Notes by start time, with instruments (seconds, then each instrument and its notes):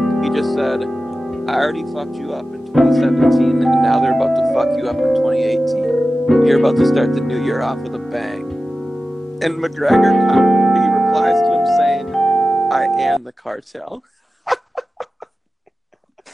Already playing: felt piano F3 G#3 B3 G4
2.74 felt piano D3 B3 C4 E4
3.19 felt piano D3 B3 C4 E4
3.65 vibraphone G5
4.10 vibraphone E5
4.49 vibraphone C#5
4.54 vibraphone D5
4.94 vibraphone D5
4.99 vibraphone C5
5.84 vibraphone A#4
5.89 vibraphone B4
6.28 felt piano D3 A#3 C4 F#4
6.33 vibraphone A#4
6.77 felt piano D3 A#3 C4 F#4
9.90 felt piano G3 A#3 C4 F4 A4, vibraphone G5
10.34 felt piano G3 A#3 C4 F4 A4, vibraphone G5
11.24 vibraphone F5
11.69 vibraphone F5
12.14 vibraphone G5
13.04 vibraphone F5